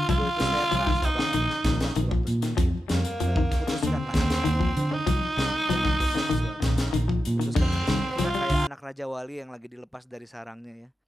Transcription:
0.09 0.21 C2 medium
0.09 0.27 F3 medium
0.09 1.06 F4 loud
0.09 kick loud
0.09 closed hi-hat medium
0.40 0.53 C2 loud
0.40 0.59 G3 medium
0.40 snare medium
0.40 closed hi-hat medium
0.56 snare soft
0.71 0.97 C2 medium
0.71 0.80 F3 medium
0.71 closed hi-hat medium
0.87 1.05 D#3 medium
0.87 kick medium
0.87 snare soft
1.02 1.97 D#4 loud
1.02 kick medium
1.02 closed hi-hat medium
1.19 1.28 D#3 medium
1.19 snare medium
1.33 1.46 A#1 medium
1.33 1.52 D#3 medium
1.33 closed hi-hat medium
1.50 snare soft
1.64 1.89 A#1 medium
1.64 1.84 D#3 medium
1.64 kick medium
1.64 snare medium
1.64 closed hi-hat medium
1.80 snare medium
1.80 closed hi-hat medium
1.96 2.21 A#1 loud
1.96 2.05 D#3 medium
1.96 closed hi-hat medium
2.11 2.30 F3 medium
2.11 kick medium
2.27 2.52 A#2 medium
2.27 closed hi-hat medium
2.42 2.52 D#3 medium
2.42 snare soft
2.42 closed hi-hat medium
2.57 2.70 F2 medium
2.57 2.76 F3 medium
2.57 kick loud
2.57 closed hi-hat medium
2.88 3.02 F2 medium
2.88 3.07 G3 medium
2.88 3.80 A#3 medium
2.88 snare medium
2.88 closed hi-hat medium
3.05 closed hi-hat medium
3.20 3.46 F2 medium
3.20 3.30 F3 medium
3.20 closed hi-hat medium
3.36 3.55 D#3 medium
3.36 kick medium
3.52 kick medium
3.52 snare soft
3.52 closed hi-hat soft
3.67 3.76 D#3 medium
3.67 snare medium
3.67 closed hi-hat soft
3.83 3.95 D#2 medium
3.83 4.01 D3 medium
3.83 closed hi-hat medium
3.87 4.95 C4 loud
4.13 4.39 D#2 medium
4.13 4.32 D3 medium
4.13 kick medium
4.13 snare medium
4.13 closed hi-hat medium
4.30 snare medium
4.30 closed hi-hat soft
4.44 4.71 D#2 loud
4.44 4.53 D#3 medium
4.44 closed hi-hat medium
4.60 4.78 F3 medium
4.60 kick medium
4.77 5.01 D3 medium
4.77 closed hi-hat soft
4.91 5.01 D3 medium
4.91 7.26 D#4 loud
5.07 5.20 C2 loud
5.07 5.25 F3 loud
5.07 kick medium
5.07 snare soft
5.07 closed hi-hat medium
5.37 5.50 C2 medium
5.37 5.56 G3 medium
5.37 snare medium
5.37 closed hi-hat medium
5.69 5.95 C2 medium
5.69 5.79 F3 medium
5.69 closed hi-hat medium
5.84 6.03 D#3 medium
5.84 kick medium
5.84 snare soft
6.00 kick medium
6.00 open hi-hat medium
6.15 6.25 D#3 medium
6.15 snare medium
6.29 6.44 A#1 medium
6.29 6.49 D#3 medium
6.29 closed hi-hat medium
6.60 6.88 A#1 medium
6.60 6.79 D#3 medium
6.60 kick medium
6.60 snare medium
6.60 closed hi-hat medium
6.78 snare medium
6.78 closed hi-hat medium
6.93 7.19 A#1 loud
6.93 7.02 D#3 medium
6.93 closed hi-hat medium
7.08 7.27 F3 medium
7.08 kick medium
7.25 7.51 A#2 medium
7.25 closed hi-hat medium
7.39 7.49 D#3 medium
7.39 closed hi-hat soft
7.55 7.81 F2 medium
7.55 7.74 D3 medium
7.55 kick loud
7.55 crash loud
7.61 8.26 C4 loud
7.72 closed hi-hat soft
7.87 8.01 C2 loud
7.87 8.06 D#3 medium
7.87 snare medium
7.87 closed hi-hat medium
8.18 8.32 C2 medium
8.18 8.28 F3 medium
8.18 snare soft
8.18 closed hi-hat medium
8.25 8.67 F4 loud
8.34 8.53 G3 medium
8.34 closed hi-hat soft
8.50 8.63 D3 medium
8.50 kick medium
8.50 open hi-hat medium

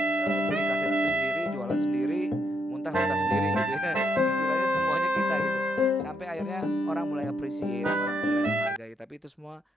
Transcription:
0.00 0.43 B2 medium
0.00 0.26 G3 medium
0.00 0.84 D4 medium
0.00 0.27 E5 medium
0.26 1.45 G3 medium
0.26 0.48 E5 medium
0.48 1.05 E3 medium
0.48 0.89 E5 medium
0.86 1.06 D4 medium
0.91 1.49 E5 medium
1.07 1.65 E2 medium
1.46 2.96 G3 medium
1.70 2.27 E3 medium
1.70 3.52 D4 medium
2.31 2.89 B2 medium
2.93 3.30 F#2 medium
2.93 3.03 C5 medium
2.93 3.03 E5 medium
2.93 3.54 A5 medium
3.30 3.54 G2 medium
3.53 4.11 A2 medium
3.53 3.62 C5 medium
3.53 3.62 E5 medium
3.53 3.76 A5 medium
3.74 3.94 G5 medium
3.94 5.16 G3 medium
3.94 4.03 A4 medium
3.94 4.01 C5 medium
3.94 4.19 E5 medium
4.17 4.73 E3 medium
4.17 5.76 C4 medium
4.17 5.97 C5 loud
4.76 5.34 E2 medium
5.16 6.39 G3 medium
5.39 5.96 E3 medium
5.77 5.98 C4 medium
6.00 6.57 E2 medium
6.39 7.62 G3 medium
6.62 7.19 E3 medium
6.62 8.22 D4 medium
7.23 7.80 B2 medium
7.62 8.76 G3 medium
7.85 8.42 E3 medium
7.85 7.93 D#4 medium
7.85 7.93 G4 medium
7.85 8.09 B4 medium
8.08 8.47 D5 medium
8.23 8.43 D4 medium
8.46 8.76 A2 medium
8.46 8.70 E5 medium
8.68 8.76 G5 medium

